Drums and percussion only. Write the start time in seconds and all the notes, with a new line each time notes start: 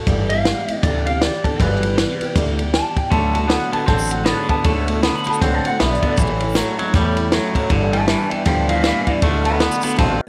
0.07 kick, ride
0.30 ride
0.45 snare, ride
0.68 ride
0.83 kick, ride
1.07 ride
1.22 snare, ride
1.44 kick, ride
1.60 kick, ride
1.83 ride
1.98 snare, ride
2.21 ride
2.36 kick, ride
2.59 ride
2.74 snare, ride
2.97 kick, ride
3.11 kick, ride
3.35 ride
3.50 snare, ride
3.73 ride
3.88 kick, snare, ride
4.11 ride
4.26 snare, ride
4.49 kick, ride
4.64 kick, ride
4.88 ride
5.03 snare, ride
5.27 ride
5.42 kick, snare, ride
5.65 ride
5.80 snare, ride
6.03 kick, ride
6.17 kick, ride
6.40 ride
6.55 snare, ride
6.79 ride
6.94 kick, snare, ride
7.17 ride
7.32 snare, ride
7.55 kick, ride
7.70 kick, ride
7.93 ride
8.08 snare, ride
8.31 ride
8.46 kick, snare, ride
8.69 ride
8.84 snare, ride
9.07 kick, ride
9.22 kick, ride
9.45 ride
9.60 snare, ride
9.83 ride
9.98 kick, snare, ride